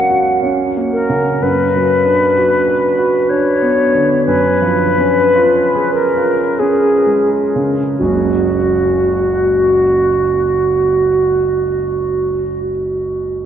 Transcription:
0.00 1.37 F#2 soft
0.00 1.43 F#3 soft
0.00 0.43 C#4 soft
0.00 0.10 F#4 soft
0.00 0.28 A#4 soft
0.00 0.38 F#5 soft
0.10 0.62 F#4 soft
0.43 0.95 C#4 soft
0.76 1.29 A#3 soft
0.92 1.44 A#4 soft
1.09 1.41 C#3 soft
1.42 4.24 F#2 soft
1.42 3.30 B4 soft
1.75 2.24 F#3 soft
2.05 2.54 D4 soft
2.38 2.86 F#4 soft
2.68 3.17 B4 soft
2.99 3.48 F#4 soft
3.29 3.81 D4 soft
3.29 4.25 C#5 soft
3.62 4.14 B3 soft
3.94 4.28 D3 soft
4.25 7.95 F#2 soft
4.25 5.90 B4 medium
4.62 5.19 F3 soft
4.98 5.58 C#4 soft
5.35 5.99 F4 soft
5.75 6.42 G#4 soft
5.94 6.60 A#4 soft
6.17 6.87 F4 soft
6.59 7.35 C#4 soft
6.59 7.29 G#4 soft
7.07 7.82 G#3 soft
7.55 7.99 C#3 soft
7.98 12.70 F#1 soft
7.98 12.71 C#2 soft
7.98 12.71 F#3 soft
7.98 12.71 A#3 soft
7.98 12.71 C#4 soft
7.98 12.60 F#4 soft
7.98 12.72 F#4 soft

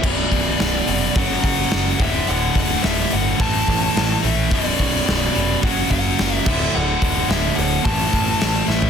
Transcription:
0.02 0.24 B0 loud
0.02 0.85 B1 medium
0.02 0.86 F#2 loud
0.02 kick loud
0.02 crash loud
0.06 0.86 B2 loud
0.06 1.20 D5 loud
0.32 0.52 B0 medium
0.32 kick medium
0.32 open hi-hat medium
0.60 0.80 B0 medium
0.60 snare loud
0.60 open hi-hat medium
0.87 1.08 F1 loud
0.87 1.13 B1 medium
0.87 1.12 F#2 medium
0.87 1.14 B2 medium
0.87 open hi-hat medium
1.14 1.36 F#1 loud
1.14 1.97 F#2 medium
1.14 1.98 C#3 medium
1.14 1.42 F#5 medium
1.14 kick loud
1.14 open hi-hat medium
1.18 1.99 F#3 loud
1.44 1.64 F#1 medium
1.44 2.02 F#5 medium
1.44 kick medium
1.44 open hi-hat medium
1.71 1.93 F#1 medium
1.71 snare loud
1.71 open hi-hat medium
1.98 2.20 D1 loud
1.98 2.80 D2 medium
1.98 2.82 A2 medium
1.98 2.83 D3 loud
1.98 kick loud
1.98 open hi-hat medium
2.02 2.28 E5 loud
2.27 2.48 D1 loud
2.27 2.56 F#5 loud
2.27 open hi-hat medium
2.55 2.76 D1 medium
2.55 2.82 F#5 medium
2.55 kick medium
2.55 open hi-hat medium
2.81 3.04 D1 medium
2.81 3.36 D2 medium
2.81 3.36 A2 medium
2.81 3.12 E5 loud
2.81 snare medium
2.81 open hi-hat medium
2.86 3.39 D3 medium
3.11 3.32 G1 medium
3.11 3.41 F#5 loud
3.11 open hi-hat medium
3.37 3.60 A1 medium
3.37 4.20 A2 medium
3.37 4.21 E3 loud
3.37 4.19 A5 loud
3.37 kick loud
3.37 open hi-hat loud
3.42 4.21 A3 medium
3.68 3.88 A1 loud
3.68 kick medium
3.68 snare soft
3.68 open hi-hat medium
3.96 4.16 A1 medium
3.96 snare loud
3.96 open hi-hat medium
4.22 4.52 A#1 medium
4.22 4.49 A2 medium
4.22 4.49 E3 medium
4.22 4.48 A3 medium
4.22 open hi-hat medium
4.26 4.53 E5 medium
4.49 4.72 B0 loud
4.49 5.32 B1 medium
4.49 5.33 F#2 medium
4.49 5.33 B2 medium
4.49 5.59 D5 medium
4.49 kick medium
4.49 open hi-hat medium
4.79 4.99 B0 medium
4.79 kick medium
4.79 open hi-hat medium
5.08 5.28 B0 medium
5.08 snare loud
5.08 open hi-hat medium
5.34 5.55 F1 medium
5.34 5.61 F#2 medium
5.34 5.60 B2 loud
5.34 open hi-hat medium
5.38 5.61 B1 medium
5.62 5.83 F#1 loud
5.62 6.44 F#2 medium
5.62 6.45 C#3 medium
5.62 6.46 F#3 loud
5.62 5.90 F#5 loud
5.62 kick loud
5.62 open hi-hat medium
5.90 6.10 F#1 medium
5.90 6.35 F#5 loud
5.90 kick medium
5.90 snare soft
5.90 open hi-hat medium
6.19 6.39 F#1 medium
6.19 snare loud
6.19 open hi-hat medium
6.35 6.46 E5 loud
6.45 6.66 D1 medium
6.45 7.27 D2 loud
6.45 7.28 A2 medium
6.45 7.29 D3 loud
6.45 6.72 E5 medium
6.45 kick loud
6.45 crash loud
6.75 6.95 D1 loud
6.75 6.99 F#5 loud
7.01 7.22 D1 medium
7.01 7.27 F#5 medium
7.01 kick medium
7.01 open hi-hat medium
7.28 7.49 D1 medium
7.28 7.82 D2 medium
7.28 7.82 A2 medium
7.28 7.84 D3 medium
7.28 7.55 E5 medium
7.28 snare loud
7.28 open hi-hat medium
7.56 7.77 D1 medium
7.56 7.82 F#5 loud
7.56 open hi-hat medium
7.83 8.05 A1 medium
7.83 8.66 A2 medium
7.83 8.67 E3 loud
7.83 8.65 A3 loud
7.83 8.64 A5 medium
7.83 kick loud
7.83 open hi-hat medium
8.13 8.33 A1 medium
8.13 kick medium
8.13 snare soft
8.13 open hi-hat medium
8.41 8.61 A1 medium
8.41 snare loud
8.41 open hi-hat medium
8.66 8.88 A1 medium
8.66 8.90 E3 medium
8.66 8.90 A3 medium
8.66 8.90 E5 loud
8.66 snare medium
8.71 8.90 A2 medium
8.82 floor tom loud

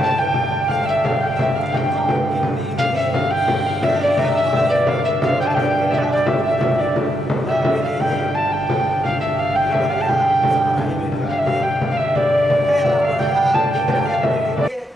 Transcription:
0.00 2.77 G2 medium
0.00 2.77 D3 medium
0.00 0.68 F5 medium
0.00 0.17 G5 medium
0.00 1.44 A5 medium
0.00 0.20 A5 loud
0.18 0.51 G5 medium
0.18 0.73 G5 medium
0.34 frame drum medium
0.51 1.20 G5 medium
0.51 frame drum soft
0.68 0.91 F5 medium
0.68 0.88 F5 medium
0.68 frame drum medium
0.85 1.10 E5 medium
0.85 1.07 E5 medium
0.85 frame drum soft
1.04 1.42 F5 medium
1.04 1.25 F5 medium
1.04 frame drum medium
1.20 1.72 G5 medium
1.20 1.40 G5 medium
1.36 1.61 E5 medium
1.36 frame drum medium
1.41 1.60 E5 medium
1.55 2.77 F5 medium
1.55 1.79 F5 medium
1.55 frame drum soft
1.72 3.28 G5 medium
1.72 frame drum medium
1.77 2.45 G5 medium
2.09 frame drum medium
2.26 frame drum soft
2.43 frame drum medium
2.78 6.94 G2 medium
2.78 6.94 D3 medium
2.78 3.02 F5 medium
2.78 2.95 F5 loud
2.78 frame drum medium
2.96 3.12 E5 medium
2.96 3.20 E5 medium
2.96 frame drum soft
3.12 3.32 F5 medium
3.12 3.66 F5 medium
3.12 frame drum medium
3.31 3.85 G5 loud
3.31 4.88 G5 medium
3.48 frame drum medium
3.66 3.91 F5 medium
3.66 frame drum soft
3.83 4.01 E5 loud
3.83 4.17 E5 medium
3.83 frame drum medium
4.01 4.69 D5 medium
4.01 4.20 D5 medium
4.01 frame drum soft
4.18 4.35 E5 medium
4.18 4.36 E5 loud
4.18 frame drum medium
4.35 4.46 E5 medium
4.35 4.68 E5 medium
4.46 4.56 E5 medium
4.53 4.93 E5 medium
4.53 frame drum medium
4.69 6.08 D5 medium
4.69 4.90 D5 medium
4.69 frame drum soft
4.87 5.11 F5 medium
4.87 5.04 F5 loud
4.87 frame drum medium
5.05 5.21 E5 medium
5.05 5.90 E5 medium
5.05 frame drum soft
5.22 5.39 F5 medium
5.22 frame drum medium
5.40 5.54 G5 medium
5.40 5.49 G5 loud
5.47 5.56 A5 medium
5.54 7.10 G5 medium
5.54 5.92 G5 medium
5.54 frame drum medium
5.75 frame drum soft
5.90 5.99 E5 medium
5.90 frame drum medium
5.98 6.05 D5 medium
5.98 6.25 E5 medium
6.03 6.10 E5 medium
6.08 6.78 D5 medium
6.08 6.30 D5 medium
6.08 frame drum soft
6.25 6.43 E5 medium
6.25 6.44 E5 medium
6.25 frame drum medium
6.44 7.48 E5 medium
6.44 6.82 E5 medium
6.61 frame drum medium
6.78 8.63 D5 medium
6.78 6.97 D5 medium
6.96 11.10 G2 medium
6.96 11.10 D3 medium
6.96 frame drum medium
7.13 frame drum soft
7.30 frame drum loud
7.48 7.80 E5 medium
7.48 7.64 E5 medium
7.65 7.88 E5 medium
7.65 frame drum medium
7.82 9.03 F5 medium
7.82 8.02 F5 medium
7.82 frame drum soft
8.00 8.36 G5 loud
8.00 8.51 G5 medium
8.00 frame drum medium
8.18 frame drum soft
8.34 9.79 A5 medium
8.34 8.54 A5 loud
8.51 9.55 G5 medium
8.51 9.04 G5 loud
8.69 frame drum medium
8.87 frame drum soft
9.03 9.26 F5 medium
9.03 9.20 F5 medium
9.03 frame drum medium
9.21 9.45 E5 medium
9.21 9.40 E5 medium
9.21 frame drum soft
9.39 9.78 F5 medium
9.39 9.58 F5 medium
9.55 10.06 G5 medium
9.55 9.74 G5 medium
9.72 9.96 E5 medium
9.72 9.91 E5 medium
9.72 frame drum medium
9.89 10.03 F5 medium
9.89 11.28 F5 medium
9.89 frame drum soft
10.01 10.11 A5 medium
10.06 11.61 G5 medium
10.06 10.78 G5 loud
10.06 frame drum medium
10.43 frame drum medium
10.60 frame drum soft
10.77 frame drum medium
11.12 14.68 G2 medium
11.12 14.68 D3 medium
11.12 frame drum medium
11.29 11.43 F5 medium
11.29 11.40 F5 medium
11.37 11.52 E5 medium
11.37 11.48 E5 medium
11.46 11.87 F5 medium
11.46 11.64 F5 medium
11.46 frame drum medium
11.62 13.18 G5 medium
11.62 11.89 G5 medium
11.81 frame drum medium
11.87 12.02 F5 medium
11.87 11.98 F5 medium
11.96 12.84 E5 medium
11.96 12.18 E5 medium
11.96 frame drum soft
12.15 14.00 D5 medium
12.15 13.06 D5 medium
12.15 frame drum medium
12.50 frame drum medium
12.84 13.08 E5 medium
12.84 frame drum medium
13.02 14.05 F5 medium
13.02 13.20 F5 medium
13.02 frame drum soft
13.19 13.35 G5 medium
13.19 13.56 G5 loud
13.19 frame drum medium
13.36 13.70 G5 medium
13.54 14.68 A5 medium
13.54 13.71 A5 loud
13.54 frame drum medium
13.71 13.87 G5 medium
13.71 13.88 G5 medium
13.87 14.68 G5 medium
13.87 14.06 G5 medium
13.87 frame drum medium
14.06 14.27 F5 medium
14.06 14.26 F5 medium
14.06 frame drum soft
14.21 14.40 E5 medium
14.21 14.58 E5 medium
14.21 frame drum medium
14.40 14.68 E5 medium
14.40 frame drum soft
14.56 14.68 D5 medium
14.56 frame drum medium
14.60 14.66 D5 medium

